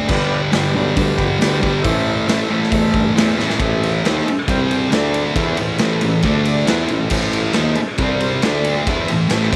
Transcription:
0.08 G1 G2 D3 G3 G4 B4 D5, kick, crash
0.50 G1 G2 D3 G3 G4 B4 D5, snare, open hi-hat
0.75 B1 G2 D3 G3
0.96 D2 G2 D3 G3 G4 B4 D5, kick, open hi-hat
1.19 F2, kick
1.39 D2 G2 D3 G3 G4 B4 D5, snare, open hi-hat
1.60 G2 D3 G3, kick
1.82 A1 A2 E3 A3 A4 C5 E5, kick, open hi-hat
2.27 A1 A2 E3 A3 A4 C5 E5, snare, open hi-hat
2.50 A2 E3 A3
2.63 snare
2.71 E2 A2 E3 A3 A4 C5 E5, kick, open hi-hat
2.94 G2, kick
3.15 E2 A2 E3 A3 A4 C5, snare, open hi-hat
3.20 E5
3.37 A2 E3 A3, snare
3.50 snare
3.59 A1 A2 E3 A3 A4 C5 E5, kick, ride
3.83 snare, ride
4.04 D#2 D#3 A#3 D#4 A4 C5 E5, snare, ride
4.18 snare
4.25 A1, muted distorted electric guitar stroke, ride
4.47 C2 C3 G3 C4 G4 C5 G5, kick, ride
4.71 ride
4.91 D2 D3 A3 D4 A4 D5, snare, ride
5.14 ride
5.34 E2 E3 B3 E4 A4 C5, kick, ride
5.57 A1 A2 E3, ride
5.78 A1 A2 E3 A3 E4 A4 C5, snare, ride
6.01 A1 A2 E3, ride
6.22 D2 D3 A3 D4 A4 D5, kick, ride
6.45 ride
6.67 E2 E3 B3 E4 A4 C5, snare, ride
6.88 A1 A2 E3, ride
7.10 A1 A2 E3 A3 E4 A4 C5, kick, crash
7.33 ride
7.53 D#3 A#3 D#4 E4 A4 C5, snare, ride
7.58 D#2
7.75 muted distorted electric guitar stroke, ride
7.80 A1
7.98 C2 C3 G3 C4, kick, ride
8.02 G4 C5
8.20 ride
8.42 D2 D3 A3 D4 A4 D5, snare, ride
8.64 ride
8.87 E2 E3 B3 E4 A4 C5, kick, ride
9.08 A2 E3, ride
9.29 A1 A2 E3 A3, snare, ride
9.35 E4 A4 C5
9.43 snare
9.51 C3

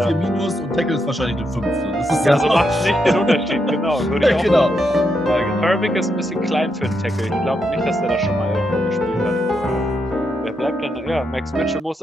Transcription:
Already playing: G2 F4 B4 D5
0.23 G#3 B3 F4 G4
0.70 G#3 B3 F4 G4
1.18 C2
1.63 A#3 C4 D4 D#4 D#5
1.93 F5
2.10 A#3 C4 D4 D#4 G5
2.40 G5
2.56 A#1 B4 D5 G#5
2.88 A#5
2.92 D5 F5
3.06 G#3 A#3 B3 D4
3.52 G#3 A#3 B3 D4
3.99 D#2 G3
4.47 F3 G3 C4 D#4 C5
4.78 D5
4.94 F3 G3 C4 D#4 D5
5.15 B4
5.26 D#4 F#4 C5
5.41 G#2
5.87 F#3 G#3 A#3 C4
6.35 F#3 G#3 A#3 C4
6.82 G2
7.29 F3 G3 A3 A#3 G5
7.62 E5
7.76 F3 G3 A3 A#3
7.81 F5
8.09 D#5
8.23 G2 D5
8.55 C5
8.69 F3 G3 B3 B4
9.01 A4
9.16 F3 G3 B3 B4
9.49 G#4
9.64 C2 G4
10.11 A#3 C4 D4 D#4
10.58 A#3 C4 D4 D#4
11.06 D#2
11.53 G3 C#4 D#4 E4 D#5

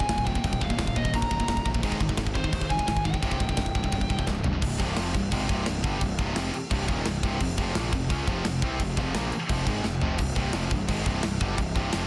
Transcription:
Already playing: G#5
0.00 D#2 A#2, kick
0.09 D#1 D#2 A#2, kick, snare, crash
0.18 kick
0.25 D#2 A#2 G5, kick
0.35 D#2 A#2, kick
0.44 D#1 D#2 A#2 G5, kick, crash
0.53 kick
0.61 D#1 D#2 A#2 F5, kick
0.69 D#2 A#2, kick
0.78 D#1 D#2 A#2, kick, snare, crash
0.87 kick
0.96 D#1 D#2 A#2 D#5, kick
1.04 D#2 A#2, kick
1.13 A#1 D#2 A#2 A#5, kick, crash
1.22 kick
1.31 D#1 D#2 A#2, kick
1.39 D#2 A#2, kick
1.48 D#1 D#2 A#2, kick, snare, crash
1.57 kick
1.65 A#1 D#2 A#2, kick
1.74 D#2 A#2, kick
1.83 G#1 G#2 D#3 G#3, kick, crash
1.92 kick
2.00 G#1 G#2 D#3, kick
2.09 G#2 D#3, kick
2.17 G#1 G#2 D#3, kick, snare, crash
2.27 kick
2.34 G#2 D#3 C5, kick
2.44 G#2 D#3, kick
2.52 D#2 G#2 D#3, kick, crash
2.61 kick
2.70 G#1 G#2 D#3 G#5, kick
2.78 G#2 D#3, kick
2.87 G#1 G#2 D#3 G#5, kick, snare, crash
2.97 kick
3.05 G#2 D#3 G5, kick
3.13 G#2 D#3, kick
3.22 C1 C2 G2 C3, kick, crash
3.31 kick
3.40 C1 C2 G2, kick
3.49 C2 G2, kick
3.57 C1 C2 G2, kick, snare, crash
3.66 kick
3.75 C1 C2 G2, kick
3.84 C2 G2, kick
3.92 G1 C2 G2, kick, crash
4.01 kick
4.10 C1 C2 G2, kick
4.19 C2 G2, kick
4.27 C1 C2 G2, kick, snare
4.44 G1 C2 G2, floor tom
4.54 C2 G2
4.62 C1 C2 G2, kick, crash
4.79 C1 C2 G2 C3, kick, crash
4.97 F1 F2 C3 F3, snare, crash
5.15 C1 C2 G2, kick, crash
5.32 G#1 G#2 D#3 G#3, kick, crash
5.49 C1 C2 G2 C3, kick, crash
5.66 C1 C2 G2, snare, crash
5.84 G1 G2 D3 G3, kick, crash
6.00 C1 C2 G2, kick, crash
6.18 C1 C2 G2 C3, kick, crash
6.35 F1 F2 C3 F3, snare, crash
6.53 muted picked electric bass stroke, muted distorted electric guitar stroke, crash
6.71 C1 C2 G2 C3, kick, crash
6.88 D#1 D#2 A#2 D#3, kick, crash
7.06 C1 C2 G2, snare, crash
7.23 C1 C2 G2 C3, kick, crash
7.40 F1 F2 C3, kick, crash
7.57 F1 F2 C3 F3, kick, crash
7.75 A#1 A#2 F3 A#3, snare, crash
7.93 F1 F2 C3, kick, crash
8.10 C#2 C#3 G#3 C#4, kick, crash
8.27 F1 F2 C3 F3, kick, crash
8.44 F1 F2 C3, snare, crash
8.62 C2 C3 G3 C4, kick, crash
8.79 F1 F2 C3, kick, crash
8.97 F1 F2 C3 F3, kick, crash
9.14 A#1 A#2 F3 A#3, snare, crash
9.31 muted picked electric bass stroke, muted distorted electric guitar stroke, crash
9.49 F1 F2 C3 F3, kick, crash
9.66 G#1 G#2 D#3 G#3, kick, crash
9.83 F1 F2 C3, snare
10.01 F1 F2 C3 F3, floor tom
10.18 C1 C2 G2, kick, crash
10.36 C1 C2 G2 C3, kick, crash
10.53 F1 F2 C3 F3, snare, crash
10.70 C1 C2 G2, kick, crash
10.88 G#1 G#2 D#3 G#3, kick, crash
11.06 C1 C2 G2 C3, kick, crash
11.23 C1 C2 G2, snare, crash
11.40 G1 G2 D3 G3, kick, crash
11.58 C1 C2 G2, kick, crash
11.75 C1 C2 G2 C3, kick, crash
11.93 F1 F2 C3 F3, snare, crash

